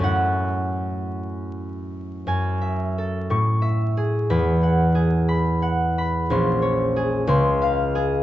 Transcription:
<<
  \new Staff \with { instrumentName = "Harp" } { \time 6/8 \key fis \minor \tempo 4. = 60 << { <fis'' gis'' a''>2.~ | <fis'' gis'' a''>2. | r2. | r2. | } \\ { r2. | gis''8 e''8 a'8 cis'''8 e''8 gis'8 | b''8 fis''8 gis'8 b''8 fis''8 b''8 | bis''8 cis''8 gis'8 bis''8 eis''8 gis'8 | } >> }
  \new Staff \with { instrumentName = "Harp" } { \time 6/8 \key fis \minor <fis, a cis' e' fis' a' cis''>2. | fis,4. a,4. | e,2. | <ais,, cis'>4. <cis, cis'>4. | }
>>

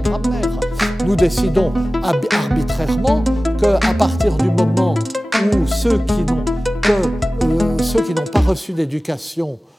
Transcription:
<<
  \new Staff \with { instrumentName = "Synth pluck" } { \time 4/4 \key e \phrygian \tempo 4 = 159 gis8 b8 e'8 b'8 gis8 b8 e''8 b8 | gis8 b8 e'8 b'8 gis8 b8 e''8 b8 | a8 c'8 e'8 c''8 a8 c'8 e''8 c'8 | a8 c'8 e'8 c''8 a8 c'8 e''8 c'8 |
gis8 b8 e'8 b'8 gis8 b8 e''8 b8 | gis8 b8 e'8 b'2~ b'8 | }
  \new Staff \with { instrumentName = "808-style bass" } { \clef bass \time 4/4 \key e \phrygian e,,2. e,,8 e,,8~ | e,,4~ e,,16 r4 r16 e,,8 e,,4 | a,,2~ a,,16 e,8. a,,8 a,8~ | a,4~ a,16 r4 r16 a,,4 c,16 a,,16 |
e,,2. e,,8 e,,8~ | e,,4 r2. | }
  \new DrumStaff \with { instrumentName = "Drums" } \drummode { \time 4/4 hh8 hh8 hh8 hh8 <hc hh>8 hh8 hh8 hh8 | r4 r4 hc4 r4 | hh8 hh8 hh8 hh8 <hc hh>8 hh8 hh8 hh8 | hh8 hh8 hh32 hh32 hh32 hh32 hh8 <hc hh>8 hh8 hh8 hh8 |
hh8 hh8 hh8 hh8 <hc hh>8 hh8 hh8 hh8 | hh8 hh8 hh8 hh16 hh16 <bd sn>4 r4 | }
>>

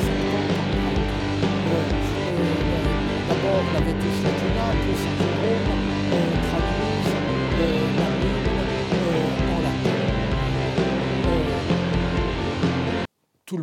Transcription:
<<
  \new Staff \with { instrumentName = "Transistor combo organ" } { \time 4/4 \key g \major \tempo 4 = 128 << { r1 | r1 | r1 | r4. fis''8 g''4 c'''4 |
r1 | r1 | r1 | } \\ { <d' g' b'>8 <d' g' b'>8 <d' g' b'>8 <d' g' b'>8 <d' g' a'>8 <d' g' b'>8 <d' g' d''>8 <d' g' a'>8 | <d' g' a'>8 <d' g' b'>8 <d' g' a'>8 <d' g' a'>8 <d' g' d''>8 <d' g' b'>8 <c' f' c''>8 <c' f' c''>8 | <d' g' b'>8 <d' g' b'>8 <d' g' a'>8 <d' g' b'>8 <d' g' b'>8 <d' g' b'>8 <d' g' a'>8 <d' g' b'>8 | <d' g' b'>8 <d' g' b'>8 <d' g' b'>8 <d' g' a'>8 <d' g' d''>8 <d' g' a'>8 <d' g' d''>8 <c' g' c''>8 |
<e' g' c''>8 <e' g' d''>8 <e' g' c''>8 <e' g' b'>8 <e' g' a'>8 <e' g' a'>8 <e' g' d''>8 <e' g' a'>8 | <e' g' c''>8 <e' g' c''>8 <e' g' a'>8 <e' g' c''>8 <e' g' c''>8 <e' g' a'>8 <e' g' c''>8 <e' g' c''>8 | <f' a' c''>8 <f' a' d''>8 <f' a' c''>8 <f' a' c''>8 <f' a' c''>8 <f' a' d''>8 <f' a' d''>8 <f' a' c''>8 | } >> }
  \new Staff \with { instrumentName = "Distorted electric guitar" } { \clef bass \time 4/4 \key g \major <g, d g>4 <g, d g>8 <g, d g>8 <g, d g>4 <g, d g>8 <g, d g>8 | <g, d g>4 <g, d g>8 <g, d g>8 <g, d g>4 <f, c f>8 <f, c f>8 | <g, d g>4 <g, d g>8 <g, d g>8 <g, d g>4 <g, d g>8 <g, d g>8 | <g, d g>4 <g, d g>8 <g, d g>8 <g, d g>4 <g, d g>8 <c g c'>8 |
<c g c'>4 <c g c'>8 <c g c'>8 <c g c'>4 <c g c'>8 <c g c'>8 | <c g c'>4 <c g c'>8 <c g c'>8 <c g c'>4 <c g c'>8 <c g c'>8 | <f, c f>4 <f, c f>8 <f, c f>8 <f, c f>4 <f, c f>8 <f, c f>8 | }
  \new Staff \with { instrumentName = "Picked electric bass" } { \clef bass \time 4/4 \key g \major g,,8 g,,8 g,,8 g,8 g,,8 g,,8 g,,8 g,,8 | g,,8 g,,8 e,4 g,,4 f,,8 f,,8 | g,,8 g,,8 g,,8 g,8 g,,8 g,,8 g,,8 g,,8 | g,,8 g,,8 e,4 g,,4 g,,8 c,8 |
c,8 c,8 c,8 c8 c,8 c,8 c,8 c,8 | c,8 c,8 a,4 c,4 c,4 | f,,8 f,,8 f,,8 f,8 f,,8 f,,8 f,,8 f,,8 | }
  \new DrumStaff \with { instrumentName = "Drums" } \drummode { \time 4/4 <cymc bd>8 hho8 <hho sn>8 <hho bd>8 <hho bd>8 hho8 <hho sn>8 hho8 | <hho bd>8 hho8 <hho sn>8 <hho bd>8 <hho bd>8 hho8 <hho sn>8 hho8 | <hho bd>8 hho8 <hho sn>8 <hho bd>8 <hho bd>8 hho8 <hho sn>8 hho8 | <hho bd>8 hho8 <hho sn>8 <hho bd>8 <hho bd>8 hho8 sn8 hho8 |
<cymc bd>8 hho8 <hho sn>8 <hho bd>8 <hho bd>8 hho8 <hho sn>8 hho8 | <hho bd>8 hho8 <hho sn>8 <hho bd>8 <hho bd>8 hho8 <hho sn>8 hho8 | <hho bd>8 hho8 <hho sn>8 <hho bd>8 <hho bd>8 hho8 sn8 hho8 | }
>>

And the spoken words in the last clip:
Septante en grec. bon, D'abord la Vetus Latina, puis Saint Jérôme traduisent la Bible en latin. tout le